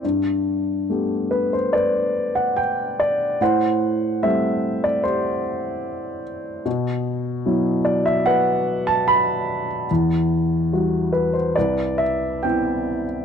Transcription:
<<
  \new Staff \with { instrumentName = "Grand piano" } { \time 4/4 \key g \major \tempo 4 = 73 << { r4. b'16 c''16 d''8. fis''16 g''8 d''8 | fis''4 e''8. d''16 c''4. r8 | r4. d''16 e''16 fis''8. a''16 b''8. r16 | r4. b'16 c''16 d''8 e''8 g''8. r16 | } \\ { r2 b'2 | c''2 g'2 | r2 b'2 | r2 b'2 | } >> }
  \new Staff \with { instrumentName = "Grand piano" } { \time 4/4 \key g \major g,4 <a b g'>2. | a,4 <g a c'>2. | b,4 <fis b e'>2. | e,4 <g e' fis'>4 c,4 <b c' e'>4 | }
>>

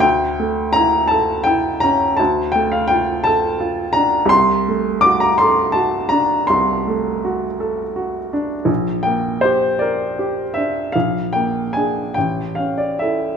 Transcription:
\new Staff \with { instrumentName = "Upright piano" } { \time 12/8 \key a \phrygian \tempo 4. = 55 << { g''4 bes''8 a''8 g''8 bes''8 a''8 g''16 f''16 g''8 a''4 bes''8 | c'''4 d'''16 bes''16 c'''8 a''8 bes''8 c'''2~ c'''8 r8 | r8 g''8 c''8 d''4 e''8 f''8 g''8 aes''8 g''8 f''16 d''16 e''8 | } \\ { d,8 a8 e'8 a'8 e'8 cis'8 d,8 a8 f'8 a'8 f'8 d'8 | c,8 a8 fis'8 a'8 fis'8 d'8 c,8 a8 fis'8 a'8 fis'8 d'8 | bes,,8 bes8 g'8 bes'8 g'8 d'8 bes,,8 bes8 <d' aes'>8 a,,8 cis'8 <e' a'>8 | } >> }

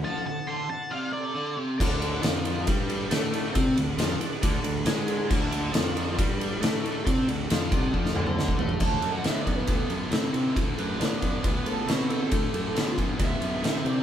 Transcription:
<<
  \new Staff \with { instrumentName = "Lead electric guitar" } { \time 4/4 \key d \mixolydian \tempo 4 = 137 a''8 a''8 c'''8 a''8 f''8 d''4 r8 | r1 | r1 | r1 |
r1 | r1 | r1 | r1 | }
  \new Staff \with { instrumentName = "Lead electric guitar" } { \time 4/4 \key d \mixolydian fis''8 fis''8 a''8 fis''8 d''8 a'4 r8 | r1 | r1 | r1 |
r1 | \tuplet 3/2 { a''4 fis''8 e''8 d''8 b'8 } a'8 r4. | r8 b'8 d''4 b'8 a'8 fis'8 a'8~ | a'4. r8 e''4. d''8 | }
  \new Staff \with { instrumentName = "Tonewheel organ" } { \time 4/4 \key d \mixolydian r1 | <a' d'' fis''>8 <a' d'' fis''>8 <a' d'' fis''>8 <a' d'' fis''>8 <a' d'' fis''>8 <a' d'' fis''>8 <a' d'' fis''>8 <a' d'' fis''>8 | <a' d'' fis''>8 <a' d'' fis''>8 <a' d'' fis''>8 <a' d'' fis''>8 <a' d'' fis''>8 <a' d'' fis''>8 <a' d'' fis''>8 <a' d'' fis''>8 | <a' d'' fis''>8 <a' d'' fis''>8 <a' d'' fis''>8 <a' d'' fis''>8 <a' d'' fis''>8 <a' d'' fis''>8 <a' d'' fis''>8 <a' d'' fis''>8 |
<a' d'' fis''>8 <a' d'' fis''>8 <a' d'' fis''>8 <a' d'' fis''>8 <a' d'' fis''>8 <a' d'' fis''>8 <a' d'' fis''>8 <a' d'' fis''>8 | r1 | r1 | r1 | }
  \new Staff \with { instrumentName = "Overdriven electric guitar" } { \clef bass \time 4/4 \key d \mixolydian f8 d8 d8 r8 c4 d8 c8 | d4 f4 g4 a4 | c'8 d8 f8 r8 d8 d8 gis4 | d4 f4 g4 a4 |
c'8 d8 f8 c8 f8 d4 a8 | <d a>8 <d a>8 <d b>8 <d b>8 <d b>8 <d b>8 <d c'>8 <d c'>8 | <d a>8 <d a>8 <d b>8 <d b>8 <d b>8 <d b>8 <d c'>8 <d c'>8 | <d a>8 <d a>8 <d b>8 <d b>8 <d b>8 <d b>8 <d c'>8 <d c'>8 | }
  \new Staff \with { instrumentName = "Fingered electric bass" } { \clef bass \time 4/4 \key d \mixolydian r1 | d,4 f,4 g,4 a,4 | c8 d,8 f,8 r8 d,8 d,8 gis,4 | d,4 f,4 g,4 a,4 |
c8 d,8 f,8 c,8 f,8 d,4 a,8 | d,8 fis,8 a,8 fis,8 d,8 fis,8 a,8 c8 | d,8 fis,8 a,8 fis,8 d,8 a,8 b,4 | d,8 fis,8 a,8 fis,8 d,8 fis,8 a,8 c8 | }
  \new DrumStaff \with { instrumentName = "Drums" } \drummode { \time 4/4 r4 r4 r4 r4 | <cymc bd>8 cymr8 <cymr sn>8 cymr8 <bd cymr>8 cymr8 <cymr sn>8 cymr8 | <bd cymr>8 cymr8 <cymr sn>8 cymr8 <bd cymr>8 cymr8 <cymr sn>8 cymr8 | <cymc bd>8 cymr8 <cymr sn>8 cymr8 <bd cymr>8 cymr8 <cymr sn>8 cymr8 |
<bd cymr>8 cymr8 <cymr sn>8 <bd cymr>8 bd16 sn16 toml16 toml16 sn16 bd16 tomfh16 tomfh16 | <cymc bd>8 cymr8 <cymr sn>8 <bd cymr>8 <bd cymr>8 cymr8 <cymr sn>8 cymr8 | <bd cymr>8 cymr8 <cymr sn>8 <bd cymr>8 <bd cymr>8 cymr8 <cymr sn>8 cymr8 | <bd cymr>8 cymr8 <cymr sn>8 <bd cymr>8 <bd cymr>8 cymr8 <cymr sn>8 cymr8 | }
>>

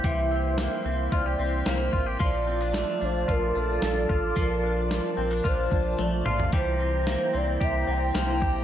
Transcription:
<<
  \new Staff \with { instrumentName = "Analog synth pad" } { \time 4/4 \key c \mixolydian \tempo 4 = 111 <e' c'' g''>1 | <f' d'' a''>1~ | <f' d'' a''>1 | <e' c'' g'' bes''>1 | }
  \new Staff \with { instrumentName = "Soft synth lead" } { \time 4/4 \key c \mixolydian e''4 e''4 d''4 c''8. r16 | d''4. c''8 bes'8 a'4. | bes'4 bes'4 c''4 d''8. r16 | c''4. d''8 e''8 g''4. | }
  \new Staff \with { instrumentName = "Clean electric guitar" } { \time 4/4 \key c \mixolydian <e bes c' g'>8 c'8 bes8 c'8 f'16 g'16 c'8 bes8 f'16 g'16 | <f f'>8 c'16 d'16 a8 d'8 f'8 d'4 f'8 | <f f'>8 d'4 c'16 d'16 f'8 d'8 a8 f'8 | <e g'>8 c'8 bes8 c'8 g'8 c'8 bes8 g'8 | }
  \new Staff \with { instrumentName = "Sub bass" } { \clef bass \time 4/4 \key c \mixolydian c,4~ c,16 r16 c,8 c,8 c,8 c,8 a,,8 | bes,,4~ bes,,16 r16 bes,,8 bes,,8 bes,,8 bes,,8 a,,8 | bes,,4~ bes,,16 r16 bes,,8 bes,,8 bes,,8 bes,,8 bes,,8 | c,4~ c,16 r16 c,8 c,8 c,8 c,8 bes,,8 | }
  \new DrumStaff \with { instrumentName = "Drums" } \drummode { \time 4/4 <hh bd>4 <hh sn>4 <hh bd>4 <hh sn>8 bd8 | <hh bd>4 <hh sn>4 <hh bd>4 <hh sn>8 bd8 | <hh bd>4 <hh sn>4 <hh bd>8 bd8 <hh tommh>8 toml16 tomfh16 | <hh bd>4 <hh sn>4 <hh bd>4 <hh sn>8 bd8 | }
>>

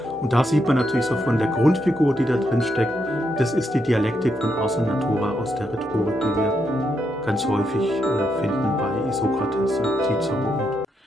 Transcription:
<<
  \new Staff \with { instrumentName = "Glockenspiel" } { \time 6/4 \key c \lydian \tempo 4 = 199 r2 r8 fis'''8 r2. | r2 r8 fis'''8 r2. | r2 r8 e'''8 r2. | r2 r8 e'''8 r2. |
r2 r8 e'''8 r2. | r2 r8 e'''8 r2. | }
  \new Staff \with { instrumentName = "Marimba" } { \time 6/4 \key c \lydian g''8 g'8 r8 g'8 e''8 g'8 fis''8 e''8 r8 g''8 g'8 b'8 | g''8 g'8 r8 g'8 e''8 g'8 fis''8 e''8 r8 g''8 g'8 b'8 | fis''8 a'8 r8 a'8 d''8 a'8 e''8 d''8 r8 fis''8 a'8 b'8 | fis''8 a'8 r8 a'8 d''8 a'8 e''8 d''8 r8 fis''8 a'8 b'8 |
g''8 g'8 r8 g'8 d''8 g'8 e''8 d''8 r8 g''8 g'8 b'8 | g''8 g'8 r8 g'8 d''8 g'8 e''8 d''8 r8 g''8 g'8 b'8 | }
  \new Staff \with { instrumentName = "Grand piano" } { \time 6/4 \key c \lydian r4 e'8 r8 fis'8 e'8 b'8 r8 e'8 r8 d''8 r8 | r4 e'8 r8 fis'8 e'8 b'8 r8 e'8 r8 d''8 r8 | r4 d'8 r8 e'8 d'8 a'8 r8 d'8 r8 b'8 r8 | r4 d'8 r8 e'8 d'8 a'8 r8 d'8 r8 b'8 r8 |
r8 c'8 d'8 r8 e'8 d'8 b'8 r8 d'8 r8 c''8 r8 | r8 c'8 d'8 r8 e'8 d'8 b'8 r8 d'8 r8 c''8 r8 | }
  \new Staff \with { instrumentName = "Pipe organ" } { \clef bass \time 6/4 \key c \lydian r4. g8 r4. fis8 d8 e8 r4 | r4. g8 r4. fis8 d8 e8 r4 | r4. fis8 r4. e8 c8 d8 r4 | r4. fis8 r4. e8 c8 d8 r4 |
r4. g8 r4. e8 c8 d8 r4 | r4. g8 r4. e8 c8 d8 r4 | }
  \new Staff \with { instrumentName = "Bassoon" } { \clef bass \time 6/4 \key c \lydian c,1.~ | c,1. | c,1.~ | c,1. |
c,1.~ | c,1. | }
>>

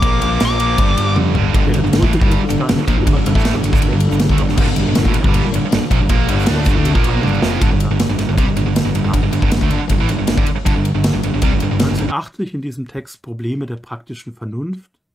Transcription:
<<
  \new Staff \with { instrumentName = "Lead electric guitar" } { \time 4/4 \key g \minor \tempo 4 = 158 d'''4 d'''2 r4 | r1 | r1 | r1 |
r1 | r1 | r1 | r1 | }
  \new Staff \with { instrumentName = "Analog synth pad" } { \time 4/4 \key g \minor <bes f' c''>2 <g d' a'>2 | <g d' a'>1~ | <g d' a'>1~ | <g d' a'>1~ |
<g d' a'>1 | r1 | r1 | r1 | }
  \new Staff \with { instrumentName = "Distorted electric guitar" } { \clef bass \time 4/4 \key g \minor <bes, f bes>2 <g, d g>2 | <g, d>16 <g, d>16 <g, d>16 <g, d>16 <g, d>16 <a, e>16 r16 <g, d g>8 r16 <g, d>16 r16 <g, d>16 r16 <bes, f>16 <g, d>16 | <g, d>16 <g, d>16 <g, d>16 <a, e a>8 <g, d>16 <g, d>16 <g, d>16 <g, d>16 <g, d>8 <g, d>8 <d a>16 <g, d>16 <g, d>16 | <g, d>16 <g, d>16 <g, d>16 <g, d>16 <g, d>16 <a, e>16 r16 <g, d g>8 r16 <g, d>16 r16 <g, d>16 r16 <bes, f>16 <g, d>16 |
<bes, f bes>8 <g, d g>8 <d a d'>8 <g, d>16 <d a d'>8 <bes, f bes>8. <g, d g>8 <f, c f>8 | <g, d>16 <g, d>8 <g, d>8 <g, d>16 <g, d>16 <g, d>16 <c g>16 <g, d>16 <g, d>16 <g, d>8 <g, d>16 <g, d>16 <g, d>16 | <g, d>16 <g, d>16 <g, d>16 <g, d>16 <g, d>16 <d a>16 <g, d>16 r16 <g, d>16 <a, e>16 <g, d>16 <g, d>16 <g, d>16 <g, d>16 r8 | <g, d>16 <g, d>8 <g, d>8 <g, d>16 <g, d>16 <g, d>16 <c g>16 <g, d>16 <g, d>16 <g, d>8 <g, d>16 <g, d>16 g,16 | }
  \new Staff \with { instrumentName = "Distorted electric guitar" } { \clef bass \time 4/4 \key g \minor <bes, f bes>4. <bes, f bes>8 <g, d g>4. <g, d g>8 | <g, d>16 <g, d>16 <g, d>16 <g, d>16 <g, d>16 <a, e>16 r16 <g, d g>8 r16 <g, d>16 r16 <g, d>16 r16 <bes, f>16 <g, d>16 | <g, d>16 <g, d>16 <g, d>16 <a, e a>8 <g, d>16 <g, d>16 <g, d>16 <g, d>16 <g, d>8 <g, d>8 <d a>16 <g, d>16 <g, d>16 | <g, d>16 <g, d>16 <g, d>16 <g, d>16 <g, d>16 <a, e>16 r16 <g, d g>8 r16 <g, d>16 r16 <g, d>16 r16 <bes, f>16 <g, d>16 |
<bes, f bes>8 <g, d g>8 <d a d'>8 <g, d>16 <d a d'>8 <bes, f bes>8. <g, d g>8 <f, c f>8 | <g, d>16 <g, d>8 <g, d>8 <g, d>16 <g, d>16 <g, d>16 <c g>16 <g, d>16 <g, d>16 <g, d>8 <g, d>16 <g, d>16 <g, d>16 | <g, d>16 <g, d>16 <g, d>16 <g, d>16 <g, d>16 <d a>16 <g, d>16 r16 <g, d>16 <a, e>16 <g, d>16 <g, d>16 <g, d>16 <g, d>16 r8 | <g, d>16 <g, d>8 <g, d>8 <g, d>16 <g, d>16 <g, d>16 <c g>16 <g, d>16 <g, d>16 <g, d>8 <g, d>16 <g, d>16 <g, d>16 | }
  \new Staff \with { instrumentName = "Fingered electric bass" } { \clef bass \time 4/4 \key g \minor bes,,8 bes,,8 bes,,4 g,,8 g,,8 f,8 g,,8 | g,,16 g,,16 g,,16 g,,16 g,,16 a,,16 r16 g,,8 r16 g,,16 r16 g,,16 r16 bes,,16 g,,16 | g,,16 g,,16 g,,16 a,,8 g,,16 g,,16 g,,16 g,,16 g,,8 g,,8 d,16 g,,16 g,,16 | g,,16 g,,16 g,,16 g,,16 g,,16 a,,16 r16 g,,8 r16 g,,16 r16 g,,16 r16 bes,,16 g,,16 |
bes,,8 g,,8 d,8 g,,16 d,8 bes,,8. g,,8 f,,8 | g,,16 g,,8 g,,8 g,,16 g,,16 g,,16 c,16 g,,16 g,,16 g,,8 g,,16 g,,16 g,,16 | g,,16 g,,16 g,,16 g,,16 g,,16 d,16 g,,16 r16 g,,16 a,,16 g,,16 g,,16 g,,16 g,,16 r8 | g,,16 g,,8 g,,8 g,,16 g,,16 g,,16 c,16 g,,16 g,,16 g,,8 g,,16 g,,16 g,,16 | }
  \new DrumStaff \with { instrumentName = "Drums" } \drummode { \time 4/4 <bd cymr>8 cymr8 <cymr sn>8 cymr8 <bd cymr>8 cymr8 tommh8 tomfh8 | <bd cymr>8 cymr8 <cymr sn>16 bd16 cymr16 bd16 cymr8 cymr8 <cymr sn>8 <bd cymr>8 | <bd cymr>8 cymr16 bd16 <cymr sn>8 cymr16 bd16 cymr8 cymr8 <cymr sn>16 bd16 cymr16 sn16 | <cymc bd>8 cymr8 <cymr sn>16 bd16 cymr16 bd16 cymr8 cymr8 <cymr sn>8 <bd cymr>8 |
<bd cymr>8 cymr8 <cymr sn>8 <bd cymr>8 cymr16 bd16 cymr8 tommh8 sn8 | <bd cymr>8 cymr8 <cymr sn>8 <cymr sn>8 <bd cymr>8 cymr8 <cymr sn>8 cymr8 | <bd cymr>8 cymr16 bd16 <cymr sn>16 bd16 cymr8 <bd cymr>8 cymr8 <cymr sn>16 bd16 cymr8 | <bd cymr>8 cymr8 <cymr sn>8 cymr8 <bd cymr>8 cymr8 <cymr sn>8 cymr8 | }
>>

